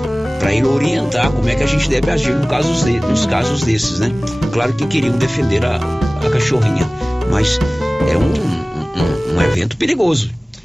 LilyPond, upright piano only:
\new Staff \with { instrumentName = "Upright piano" } { \time 4/4 \key d \mixolydian \tempo 4 = 151 <a a' a''>8 <fis' fis'' fis'''>4 <c' c'' c'''>8 <fis fis' fis''>8 <c' c'' c'''>4 <a a' a''>8 | <fis fis' fis''>4 <a a' a''>8 <fis' fis'' fis'''>4 <b b' b''>8 <fis' fis'' fis'''>8 <b b' b''>8~ | <b b' b''>8 <g' g'' g'''>4 <d' d'' d'''>8 <g g' g''>8 <d' d'' d'''>4 <cis' cis'' cis'''>8 | <g g' g''>4 <cis' cis'' cis'''>8 <g' g'' g'''>4 <e' e'' e'''>8 <g' g'' g'''>8 <a a' a''>8~ |
<a a' a''>8 <fis' fis'' fis'''>4 <b b' b''>8 <fis fis' fis''>8 <b b' b''>4 <a a' a''>8 | <a' c'' d''>8 <a' c'' d''>8 r4. <g' a' cis''>8 r8 <g' a' cis''>8 | }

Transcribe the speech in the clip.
para ele orientar como é que a gente deve agir num casos de- nos casos desses, né? Claro que queriam defender a, a cachorrinha, mas é um, um, um- evento perigoso.